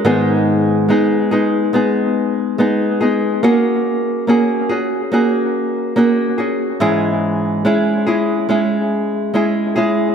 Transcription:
\new Staff \with { instrumentName = "Nylon-string guitar" } { \time 4/4 \key gis \dorian \tempo 4 = 71 <gis, dis gis b dis' gis'>4 <gis b dis' gis'>8 <gis b dis' gis'>8 <gis b dis' gis'>4 <gis b dis' gis'>8 <gis b dis' gis'>8 | <ais cis' fis' gis'>4 <ais cis' fis' gis'>8 <cis' fis' gis'>8 <ais cis' fis' gis'>4 <ais cis' fis' gis'>8 <cis' fis' gis'>8 | <gis, e gis cis' e' gis'>4 <gis cis' e' gis'>8 <gis cis' e' gis'>8 <gis cis' e' gis'>4 <gis cis' e' gis'>8 <gis cis' e' gis'>8 | }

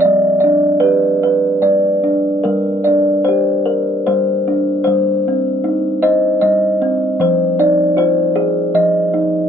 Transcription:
\new Staff \with { instrumentName = "Kalimba" } { \time 3/4 \key g \phrygian \tempo 4 = 76 << { d''8 d''8 b'4 d''4 | bes'8 d''8 c''8 r8 c''4 | c''4. ees''8 ees''4 | c''8 d''8 c''4 ees''4 | } \\ { g8 d'8 g'8 b'8 g8 d'8 | g8 d'8 g'8 bes'8 g8 d'8 | g8 c'8 ees'8 c''8 g8 c'8 | f8 ees'8 f'8 aes'8 f8 ees'8 | } >> }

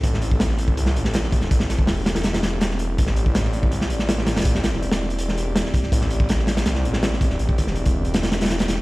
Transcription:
<<
  \new Staff \with { instrumentName = "Analog synth pad" } { \time 4/4 \key a \minor \tempo 4 = 163 << { a'1~ | a'1 | d''1~ | d''1~ |
d''1~ | d''1 | } \\ { <c' e' g'>1~ | <c' e' g'>1~ | <c' e' g'>1~ | <c' e' g'>1~ |
<c' e' g'>1~ | <c' e' g'>1 | } >> }
  \new Staff \with { instrumentName = "Detuned saw bass" } { \clef bass \time 4/4 \key a \minor a,,2 c,8 a,,4~ a,,16 e,,16 | a,,8. e,,8 e,,4~ e,,16 e,,4. | a,,2 c,8 a,,4~ a,,16 e,,16 | a,,8. e,,8 e,,2 r8. |
a,,2 c,8 a,,4~ a,,16 e,,16 | a,,8. e,,8 e,,4.~ e,,16 e,,8 e,,8 | }
  \new DrumStaff \with { instrumentName = "Drums" } \drummode { \time 4/4 <hh bd>16 sn16 hh16 bd16 <hh sn>16 sn16 hh16 bd16 hh16 sn16 hh16 sn16 <hh sn>16 sn16 <hh bd>16 sn16 | <hh bd>16 sn16 <hh sn>16 bd16 <hho sn>8 <hh sn>16 <hh sn>16 <hh sn>16 <hh sn>16 <hh sn>8 <hh sn>16 sn16 hh8 | <hh bd>16 sn16 hh16 bd16 <hh sn>16 sn16 hh16 bd16 hh16 sn16 hh16 sn16 <hh sn>16 sn16 <hh sn>16 <hh sn>32 <hh sn>32 | <hh bd>16 sn16 <hh sn>16 sn16 hh16 <hh sn>16 sn16 hh16 hh16 sn16 hh8 <hh sn>16 sn16 <hh bd>16 sn16 |
<hh bd>16 sn16 hh16 bd16 <hh sn>16 sn16 <hh sn>16 <hh sn>16 <hh sn>16 sn16 hh16 sn16 <hh sn>16 sn16 <hh bd>16 sn16 | hh16 bd16 <hh bd>16 sn16 hh16 <hh bd>8 hh16 <hh sn>16 <hh sn>16 <hh sn>16 <hh sn>32 <hh sn>32 <hh sn>16 <hh sn>16 <hh sn>8 | }
>>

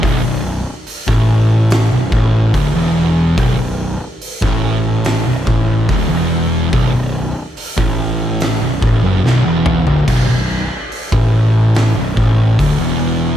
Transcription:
<<
  \new Staff \with { instrumentName = "Distorted electric guitar" } { \clef bass \time 4/4 \key b \minor \tempo 4 = 72 b,,16 b,,8 r8 a,4 b,,16 a,8 d,16 e,8. | b,,16 b,,8 r8 a,4 b,,16 a,8 d,16 e,8. | b,,16 b,,8 r8 a,4 b,,16 a,16 fis,16 b,,16 e,8 d,16 | b,,16 b,,8 r8 a,4 b,,16 a,8 d,16 e,8. | }
  \new Staff \with { instrumentName = "Distorted electric guitar" } { \clef bass \time 4/4 \key b \minor b,,16 b,,8 r8 a,4 b,,16 a,8 d,16 e,8. | b,,16 b,,8 r8 a,4 b,,16 a,8 d,16 e,8. | b,,16 b,,8 r8 a,4 b,,16 a,16 fis,16 b,,16 e,8 d,16 | b,,16 b,,8 r8 a,4 b,,16 a,8 d,16 e,8. | }
  \new Staff \with { instrumentName = "Picked electric bass" } { \clef bass \time 4/4 \key b \minor b,,,16 b,,,8 r8 a,,4 b,,,16 a,,8 d,,16 e,,8. | b,,,16 b,,,8 r8 a,,4 b,,,16 a,,8 d,,16 e,,8. | b,,,16 b,,,8 r8 a,,4 b,,,16 a,,16 fis,,16 b,,,16 e,,8 d,,16 | b,,,16 b,,,8 r8 a,,4 b,,,16 a,,8 d,,16 e,,8. | }
  \new DrumStaff \with { instrumentName = "Drums" } \drummode { \time 4/4 <hho bd>4 hho16 <bd sn>8. <hho sn>8 bd8 <hho bd>4 | <hho bd>4 hho16 <bd sn>8. <hho sn>8 bd8 <hho bd>4 | <hho bd>4 hho16 bd8. <hho sn>8 bd8 sn8 toml16 tomfh16 | <cymc hho bd>4 hho16 bd8. <hho sn>8 bd8 <hho bd>4 | }
>>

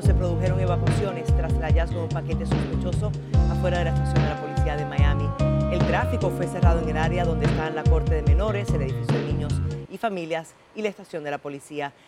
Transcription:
<<
  \new Staff \with { instrumentName = "FM electric piano" } { \time 4/4 \key des \lydian \tempo 4 = 73 <aes c' ees' g' bes'>2. <aes c' ees' g' bes'>16 r8. | <des aes ees' f' c''>2~ <des aes ees' f' c''>8 <aes des' ees' f' c''>4 <aes c' des' f' bes'>8 | <aes c' des' f' bes'>2. <aes c' des' f' bes'>16 r8. | }
  \new Staff \with { instrumentName = "Tenor saxophone" } { \time 4/4 \key des \lydian bes2. r4 | c'2 des'8 ees'4 bes8~ | bes2.~ bes8 r8 | }
  \new Staff \with { instrumentName = "String machine" } { \time 4/4 \key des \lydian <c bes g'>1 | r1 | r1 | }
  \new Staff \with { instrumentName = "Slap bass" } { \clef bass \time 4/4 \key des \lydian aes,,4~ aes,,16 r4 aes,16 r16 c,16 r16 c,16 aes,,16 r16 | des,4~ des,16 r8. aes,,16 r16 des,8. f,16 r8 | bes,,4~ bes,,16 r4 bes,16 bes,,16 bes,16 r16 f,,16 f,16 r16 | }
  \new DrumStaff \with { instrumentName = "Drums" } \drummode { \time 4/4 <cgho hh bd>16 hh16 <cgho hh>16 <cgho hh>16 <cgho hh sn>16 hh16 <cgho hh bd>16 <cgho hh bd>16 <cgho hh bd>16 hh16 <cgho hh>16 <cgho hh>16 <cgho hh sn>16 hh16 <cgho hh>16 <cgho hh>16 | <cgho cymc hh bd>16 hh16 <cgho hh>16 <cgho hh>16 <cgho hh sn>16 hh16 <cgho hh bd>16 <cgho hh>16 <cgho hh bd>16 hh16 <cgho hh>16 <cgho hh>16 <cgho hh sn>16 hh16 <cgho hh>16 <cgho hh>16 | <cgho hh bd>16 hh16 <cgho hh>16 <cgho hh>16 <cgho hh sn>16 hh16 <cgho hh bd>16 <cgho hh bd>16 <cgho hh bd>16 hh16 <cgho hh>16 <cgho hh>16 <cgho hh sn>16 hh16 <cgho hh>16 <cgho hh>16 | }
>>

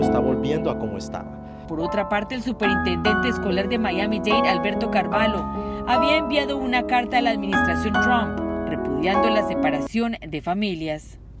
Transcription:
<<
  \new Staff \with { instrumentName = "Grand piano" } { \time 3/4 \key e \major \tempo 4 = 73 << { fis''2~ fis''8 r8 | <gis'' dis''' gis'''>8 <fis'' cis''' fis'''>4. <cis'' gis'' cis'''>4 | <dis'' a'' dis'''>4 <e'' b'' e'''>2 | <gis'' dis''' gis'''>8 <fis'' cis''' fis'''>4. <cis'' gis'' cis'''>4 | } \\ { r2 <d'' a'' c''' e'''>4 | e,8 fis8 b8 e'8 b8 gis8 | cis,8 gis8 dis'8 gis'8 dis'8 cis'8 | e,8 gis8 e'8 fis'8 e'8 cis'8 | } >> }
  \new Staff \with { instrumentName = "Grand piano" } { \time 3/4 \key e \major <d, d a c' e'>2. | r2. | r2. | r2. | }
>>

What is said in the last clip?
está volviendo a como estaba. Por otra parte, el superintendente escolar de Miami-Dade, Alberto Carvalho, había enviado una carta a la administración Trump repudiando la separación de familias.